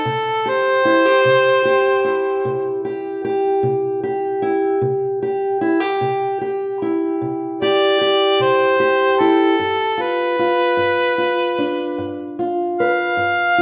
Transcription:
Already playing: harmonica A4, steel-string acoustic guitar C5
0.05 steel-string acoustic guitar C3
0.46 steel-string acoustic guitar G4, harmonica C5
0.85 steel-string acoustic guitar E4
1.05 steel-string acoustic guitar G4
1.25 steel-string acoustic guitar C3
1.65 steel-string acoustic guitar G4
2.05 steel-string acoustic guitar E4
2.45 steel-string acoustic guitar C3
2.85 steel-string acoustic guitar G4
3.25 steel-string acoustic guitar G4
3.63 steel-string acoustic guitar C3
4.04 steel-string acoustic guitar G4
4.42 steel-string acoustic guitar E4
4.81 steel-string acoustic guitar C3
5.22 steel-string acoustic guitar G4
5.61 steel-string acoustic guitar E4
5.80 steel-string acoustic guitar G4
6.01 steel-string acoustic guitar C3
6.41 steel-string acoustic guitar G4
6.82 steel-string acoustic guitar E4
7.21 steel-string acoustic guitar C3
7.62 steel-string acoustic guitar G4, harmonica D5
8.01 steel-string acoustic guitar G4
8.40 steel-string acoustic guitar C3, harmonica C5
8.80 steel-string acoustic guitar G4
9.20 steel-string acoustic guitar E4, harmonica A4
9.59 steel-string acoustic guitar G2
9.98 steel-string acoustic guitar F4
10.02 harmonica B4
10.39 steel-string acoustic guitar F4
10.77 steel-string acoustic guitar G2
11.18 steel-string acoustic guitar F4
11.58 steel-string acoustic guitar D4
11.98 steel-string acoustic guitar G2
12.39 steel-string acoustic guitar F4
12.80 steel-string acoustic guitar B4, harmonica F5
13.17 steel-string acoustic guitar G2
13.58 steel-string acoustic guitar F4

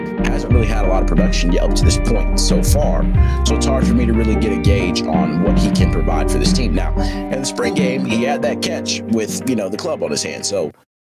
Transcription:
Already playing: upright piano A#3 F4 A4, synth texture G4, clean electric guitar A#4
0.17 sub bass D1, upright piano G3 D4 F4, snare, ride, tabla na
0.37 tabla na
0.50 sub bass D#1, clean electric guitar D5, kick, ride, tabla na
0.83 upright piano G3 D4 F4, ride, tabla na
1.03 tabla na
1.17 clean electric guitar D#5, snare, ride, tabla na
1.49 ride, tabla na
1.68 upright piano G3 D4 F4, tabla na
1.82 sub bass D#1, clean electric guitar D5, kick, ride, tabla na
2.15 ride, tabla na
2.33 upright piano G3 D4, tabla na
2.37 upright piano A#4
2.48 snare, ride, tabla na
2.67 kick
2.82 snare, ride, tabla na
3.01 snare, tabla na
3.14 sub bass C2, clean electric guitar F4, kick, ride, tabla na
3.47 upright piano A#3 D4 F4, clean electric guitar G4, ride, tabla na
3.66 tabla na
3.80 snare, open hi-hat, tabla na
4.01 snare
4.13 clean electric guitar A4, ride, tabla na
4.32 upright piano A#3 D4 G4, tabla na
4.46 clean electric guitar G4, ride, tabla na
4.66 kick
4.79 upright piano A#3 D4 F4, ride, tabla na
4.98 tabla na
5.13 clean electric guitar F4, snare, ride, tabla na
5.45 sub bass G1, upright piano G3 D4 F4, snare, open hi-hat, tabla na
5.55 snare, open hi-hat
5.64 snare, open hi-hat, tabla na
5.71 snare, open hi-hat
5.78 sub bass E1, clean electric guitar G4, kick, ride, tabla na
6.11 upright piano G3 D4 F#4, ride, tabla na
6.30 tabla na
6.44 snare, ride, tabla na
6.77 ride, tabla na
6.97 upright piano G3 D4 F#5, tabla na
7.11 ride, tabla na
7.44 ride, tabla na
7.63 upright piano G3 D4 G4, tabla na
7.76 snare, open hi-hat, tabla na
7.97 snare
8.09 upright piano A#3 F4 C5, ride, tabla na
8.28 tabla na
8.41 upright piano G2 A#3 F4, synth texture G4, ride, tabla na
8.46 upright piano A4
8.75 ride, tabla na
8.95 tabla na
9.08 open hi-hat, tabla na
9.29 snare
9.41 ride, tabla na
9.60 tabla na
9.74 ride, tabla na
10.07 ride, tabla na
10.26 tabla na
10.40 ride, tabla na

